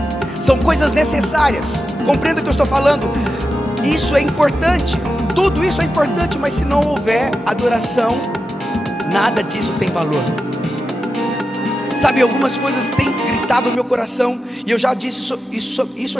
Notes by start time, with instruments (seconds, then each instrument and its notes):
Already playing: kora C3 F3 A#3 C4 D#4 F4, string section D#3 G#3 C4 F4
0.11 closed hi-hat
0.21 kora C3, cross-stick, closed hi-hat, muted conga, low conga
0.36 closed hi-hat
0.47 kora C4, djembe tone
0.61 closed hi-hat, mid tom, muted conga, high conga, djembe bass
0.72 kora F3, string section A#3, closed hi-hat, djembe bass
0.87 cross-stick, closed hi-hat
0.98 kora A#3, djembe slap
1.11 mid tom, muted conga, djembe tone
1.23 kora C3, cross-stick, closed hi-hat
1.37 closed hi-hat, djembe tone
1.49 kora D#4, high conga
1.62 djembe slap, high conga
1.74 kora F4, closed hi-hat, low conga
1.89 closed hi-hat, muted conga
1.99 kora F3, mid tom
2.14 closed hi-hat, djembe slap, high conga, low conga
2.24 kora C3, cross-stick, closed hi-hat, muted conga
2.39 closed hi-hat
2.50 kora C4, high conga, djembe bass, low conga
2.64 closed hi-hat, muted conga, djembe slap
2.76 string section D#3 C4 G#4, kora F3, closed hi-hat
2.90 cross-stick, closed hi-hat
3.01 kora A#3, djembe slap
3.15 mid tom, muted conga, djembe tone, high conga
3.26 kora C3, cross-stick, closed hi-hat
3.40 closed hi-hat, djembe tone
3.51 kora D#4, muted conga, high conga
3.66 high conga
3.77 kora F4, closed hi-hat, mid tom
3.91 closed hi-hat, djembe slap, muted conga
4.03 kora F3, high conga, djembe tone
4.17 closed hi-hat
4.28 kora C3, cross-stick, closed hi-hat, muted conga, low conga
4.42 closed hi-hat
4.53 kora C4, djembe tone
4.67 closed hi-hat, mid tom, muted conga, high conga, djembe bass
4.79 kora F3, string section G3 A#3 G4, closed hi-hat, djembe bass
4.93 cross-stick, closed hi-hat, high conga, low conga
5.04 kora A#3, djembe slap, djembe tone
5.18 closed hi-hat, mid tom, muted conga, djembe tone
5.30 kora C3, cross-stick, closed hi-hat
5.44 closed hi-hat, djembe tone
5.55 kora D#4, high conga
5.69 closed hi-hat, djembe slap, high conga
5.80 kora F4, closed hi-hat, low conga
5.95 closed hi-hat, muted conga
6.06 kora F3, mid tom
6.20 closed hi-hat, djembe slap, high conga, low conga
6.31 kora C3, cross-stick, closed hi-hat, muted conga
6.46 closed hi-hat
6.57 kora C4, high conga, djembe bass, low conga
6.71 closed hi-hat, mid tom, djembe slap, muted conga
6.82 string section D#3 G#3 C4 F4, kora F3, flute D#5, kick, closed hi-hat, riser
6.96 cross-stick, closed hi-hat, muted conga, high conga
7.08 kora A#3, open hi-hat
7.23 high conga
7.33 kora C3, flute F5, kick, cross-stick, closed hi-hat, muted conga
7.47 closed hi-hat
7.59 kora D#4, open hi-hat, high conga
7.73 muted conga, high conga
7.84 kora F4, flute G#5, kick, closed hi-hat
7.98 closed hi-hat
8.09 kora F3, flute A#5, open hi-hat, muted conga, high conga
8.24 closed hi-hat
8.35 kora C3, kick, cross-stick, closed hi-hat
8.49 closed hi-hat, muted conga
8.60 kora C4, flute G#5, open hi-hat
8.74 closed hi-hat, high conga
8.85 kora F3, string section D#4, kick, closed hi-hat
9.00 cross-stick, closed hi-hat, muted conga
9.11 kora A#3, open hi-hat
9.36 kora C3, kick, cross-stick, closed hi-hat, muted conga
9.51 closed hi-hat
9.62 kora D#4, open hi-hat, high conga
9.77 muted conga, high conga
9.87 kora F4, kick, closed hi-hat, low conga
10.02 closed hi-hat
10.13 kora F3, open hi-hat, muted conga
10.27 closed hi-hat, high conga, low conga
10.38 kora C3, kick, cross-stick, closed hi-hat
10.53 closed hi-hat, muted conga
10.63 kora C4, open hi-hat, high conga, low conga
10.78 closed hi-hat
10.89 string section D#3 G#4, kora F3, kick, closed hi-hat
11.03 cross-stick, closed hi-hat, muted conga, high conga
11.15 kora A#3, flute A#5, open hi-hat
11.28 high conga
11.40 kora C3, kick, cross-stick, closed hi-hat, muted conga
11.54 closed hi-hat
11.65 kora D#4, open hi-hat, high conga
11.80 muted conga, high conga
11.91 kora F3, flute G#5, kick, closed hi-hat
12.05 closed hi-hat
12.16 kora A#3, open hi-hat, muted conga, high conga
12.31 closed hi-hat
12.41 kora C3, flute G#5, kick, cross-stick, closed hi-hat
12.56 closed hi-hat, muted conga
12.67 kora D#4, open hi-hat
12.81 closed hi-hat, high conga
12.92 kora F3, string section G3 A#3 G4, flute C6, kick, closed hi-hat
13.07 cross-stick, closed hi-hat, muted conga
13.18 kora A#3, flute A#5, open hi-hat
13.32 high conga
13.43 kick, cross-stick, closed hi-hat, muted conga
13.58 closed hi-hat
13.69 kora A#3, open hi-hat, high conga